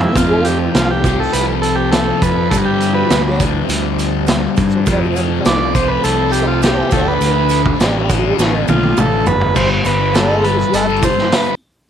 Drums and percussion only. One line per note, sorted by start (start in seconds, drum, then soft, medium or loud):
0.00 floor tom medium
0.15 kick loud
0.15 closed hi-hat medium
0.15 maracas loud
0.44 closed hi-hat medium
0.44 maracas medium
0.74 snare loud
0.74 closed hi-hat medium
0.74 maracas medium
1.04 kick medium
1.04 closed hi-hat medium
1.04 maracas medium
1.33 closed hi-hat loud
1.33 maracas medium
1.63 closed hi-hat medium
1.63 maracas medium
1.92 snare loud
1.92 closed hi-hat medium
1.92 maracas medium
2.22 kick medium
2.22 closed hi-hat medium
2.22 maracas medium
2.51 kick loud
2.51 closed hi-hat medium
2.51 maracas loud
2.80 closed hi-hat medium
2.80 maracas medium
3.10 snare loud
3.10 closed hi-hat loud
3.10 maracas medium
3.40 kick loud
3.40 closed hi-hat medium
3.40 maracas medium
3.69 closed hi-hat loud
3.69 maracas loud
3.99 closed hi-hat medium
3.99 maracas medium
4.27 snare loud
4.27 closed hi-hat loud
4.27 maracas medium
4.57 kick medium
4.57 closed hi-hat medium
4.57 maracas medium
4.86 kick loud
4.86 closed hi-hat medium
4.86 maracas loud
5.16 closed hi-hat medium
5.16 maracas medium
5.45 snare loud
5.45 closed hi-hat loud
5.45 maracas loud
5.75 kick medium
5.75 closed hi-hat medium
5.75 maracas medium
6.04 closed hi-hat loud
6.04 maracas loud
6.33 closed hi-hat medium
6.33 maracas medium
6.62 snare loud
6.62 closed hi-hat medium
6.62 maracas loud
6.91 kick loud
6.91 closed hi-hat medium
6.91 maracas medium
7.21 closed hi-hat medium
7.21 maracas loud
7.49 closed hi-hat medium
7.49 maracas medium
7.66 kick medium
7.80 snare loud
7.80 closed hi-hat loud
7.80 maracas loud
8.10 kick medium
8.10 closed hi-hat medium
8.10 maracas medium
8.39 snare medium
8.39 maracas loud
8.68 high tom medium
8.68 maracas medium
8.83 high tom medium
8.97 mid tom medium
8.97 maracas medium
9.26 floor tom loud
9.26 maracas medium
9.41 floor tom medium
9.56 kick loud
9.56 crash loud
9.56 maracas medium
9.85 closed hi-hat medium
9.85 maracas loud
10.15 snare loud
10.15 closed hi-hat loud
10.15 maracas medium
10.44 closed hi-hat medium
10.74 closed hi-hat medium
10.74 maracas medium
11.03 kick medium
11.03 closed hi-hat medium
11.03 maracas loud
11.18 snare soft
11.32 snare loud
11.32 closed hi-hat loud
11.32 maracas medium